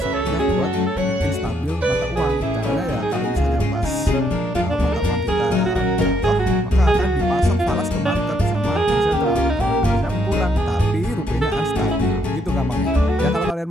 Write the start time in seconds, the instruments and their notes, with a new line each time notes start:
0.00 upright bass C#2, steel-string acoustic guitar C#3 E3 A3 C#4 F#4, alto saxophone B4, violin E5
0.13 alto saxophone A4, violin C#5
0.25 steel-string acoustic guitar C#3 E3 A3 C#4 F#4
0.38 steel-string acoustic guitar A3 C#4 F#4, alto saxophone G#4, violin C#5
0.48 upright bass F#2, steel-string acoustic guitar C#3 F#3 A3 D4 F#4
0.62 alto saxophone F#4, violin A4
0.73 steel-string acoustic guitar C#3 F#3 A3 D4 F#4
0.87 alto saxophone A4, violin C#5
0.95 upright bass G#2, steel-string acoustic guitar C#3 F#3 A3 D4 F#4, alto saxophone C#5, violin F#5
1.20 upright bass F#2, steel-string acoustic guitar C#3 F#3 A3 D4 F#4
1.33 steel-string acoustic guitar A3 D4 F#4
1.43 upright bass E2, steel-string acoustic guitar E3 B3 D4 G#4
1.68 steel-string acoustic guitar E3 B3 D4 G#4
1.81 alto saxophone B4, violin D5
1.91 upright bass B1, steel-string acoustic guitar E3 B3 D4 G#4
2.16 steel-string acoustic guitar E3 B3 D4 G#4, alto saxophone G#4, violin B4
2.29 steel-string acoustic guitar B3 D4 G#4
2.40 upright bass A1, steel-string acoustic guitar C#3 E3 A3 C#4 G#4, alto saxophone E4, violin G#4
2.63 steel-string acoustic guitar C#3 E3 A3 C#4 G#4, alto saxophone C#4, violin E4
2.78 alto saxophone C4, violin D#4
2.88 upright bass G#1, steel-string acoustic guitar D#3 F#3 C4 D#4 G#4
3.02 alto saxophone G#4
3.11 steel-string acoustic guitar D#3 F#3 C4 D#4 G#4, alto saxophone F#4
3.24 steel-string acoustic guitar C4 D#4 G#4
3.35 upright bass C#2, steel-string acoustic guitar C#3 G#3 C4 F4 G#4, alto saxophone F4
3.59 upright bass G#2, steel-string acoustic guitar C#3 G#3 C4 F4 G#4
3.74 alto saxophone F4
3.82 upright bass C#3, steel-string acoustic guitar C#3 G#3 C4 F4 G#4, alto saxophone D#4
4.06 upright bass C3, steel-string acoustic guitar C#3 G#3 C4 F4 G#4
4.13 alto saxophone C#4
4.20 alto saxophone D4
4.31 upright bass A#2, steel-string acoustic guitar F3 G#3 D4 F4 A#4
4.54 upright bass F2, steel-string acoustic guitar F3 G#3 D4 F4 A#4, alto saxophone F4
4.70 alto saxophone D4
4.78 upright bass D2, steel-string acoustic guitar F3 G#3 D4 F4 A#4
4.93 alto saxophone A#4
5.02 upright bass F2, steel-string acoustic guitar F3 G#3 D4 F4 A#4
5.27 upright bass D#2, steel-string acoustic guitar D#3 F#3 C#4 D#4 A#4, alto saxophone G#4
5.50 upright bass C#2, steel-string acoustic guitar D#3 F#3 C#4 D#4 A#4
5.65 alto saxophone F#4, muted upright bass stroke
5.75 upright bass A#1, steel-string acoustic guitar D#3 F#3 C#4 D#4 A#4, alto saxophone F#4
5.98 upright bass F#1, steel-string acoustic guitar D#3 F#3 C#4 D#4 A#4, alto saxophone A#4
6.22 upright bass G#1, steel-string acoustic guitar D#3 F#3 C4 D#4 G#4, alto saxophone G#4
6.39 alto saxophone F#4
6.46 upright bass A#1, steel-string acoustic guitar D#3 F#3 C4 D#4 G#4
6.71 upright bass C2, steel-string acoustic guitar D#3 F#3 C4 D#4 G#4
6.87 alto saxophone G#4
6.94 upright bass C#2, steel-string acoustic guitar D#3 F#3 C4 D#4 G#4
6.99 alto saxophone F#4
7.18 upright bass D#2, steel-string acoustic guitar B2 F#3 A#3 D#4 F#4, alto saxophone F4
7.42 upright bass F2, steel-string acoustic guitar B2 F#3 A#3 D#4 F#4
7.59 alto saxophone F4
7.67 upright bass F#2, steel-string acoustic guitar B2 F#3 A#3 D#4 F#4, alto saxophone D#4
7.90 upright bass G#2, steel-string acoustic guitar B2 F#3 A#3 D#4 F#4
8.05 alto saxophone D4
8.14 upright bass A#2, steel-string acoustic guitar F3 G#3 D4 F4 A#4
8.39 upright bass G#2, steel-string acoustic guitar F3 G#3 D4 F4 A#4, alto saxophone F4
8.55 alto saxophone D4
8.63 upright bass F2, steel-string acoustic guitar F3 G#3 D4 F4 A#4
8.77 alto saxophone G#4
8.88 upright bass D2, steel-string acoustic guitar F3 G#3 D4 F4 A#4
9.11 upright bass D#2, steel-string acoustic guitar D#3 A#3 C#4 G4 A#4, alto saxophone G4
9.25 alto saxophone F4
9.35 upright bass C#2, steel-string acoustic guitar D#3 A#3 C#4 G4 A#4
9.50 alto saxophone D#4
9.59 upright bass A#1, steel-string acoustic guitar D#3 A#3 C#4 G4 A#4, alto saxophone G4
9.83 upright bass G1, steel-string acoustic guitar D#3 A#3 C#4 G4 A#4, alto saxophone F4
10.03 upright bass G#1, alto saxophone D4
10.09 steel-string acoustic guitar D#3 F#3 C4 D#4 G#4, alto saxophone D#4
10.31 upright bass C2, steel-string acoustic guitar D#3 F#3 C4 D#4 G#4
10.55 upright bass E2, steel-string acoustic guitar E3 B3 D4 G#4, alto saxophone G#4
10.79 upright bass G#2, steel-string acoustic guitar E3 B3 D4 G#4
11.03 upright bass A1, steel-string acoustic guitar C#3 E3 A3 C#4 G#4
11.27 upright bass B1, steel-string acoustic guitar C#3 E3 A3 C#4 G#4
11.42 alto saxophone A4
11.51 upright bass A1, steel-string acoustic guitar C#3 E3 A3 C#4 G#4, alto saxophone G#4
11.75 upright bass G#1, steel-string acoustic guitar C#3 E3 A3 C#4 G#4, alto saxophone F#4
11.88 steel-string acoustic guitar A3 C#4 G#4, alto saxophone E4
11.99 upright bass F#1, steel-string acoustic guitar C#3 F#3 A3 C#4 G#4, alto saxophone F#4
12.23 upright bass A1, steel-string acoustic guitar C#3 F#3 A3 C#4 G#4
12.47 upright bass B1, steel-string acoustic guitar C#3 F#3 A3 C#4 G#4
12.71 upright bass C#2, steel-string acoustic guitar C#3 F#3 A3 C#4 G#4
12.85 steel-string acoustic guitar A3 C#4 G#4, alto saxophone E4
12.94 upright bass D2, steel-string acoustic guitar D3 F#3 A3 D4 F#4 B4, alto saxophone D4
13.09 alto saxophone F#4
13.19 steel-string acoustic guitar D3 F#3 A3 D4 F#4 B4, alto saxophone B4
13.35 alto saxophone A4
13.41 upright bass A1, steel-string acoustic guitar D3 F#3 A3 D4 F#4 B4, alto saxophone G#4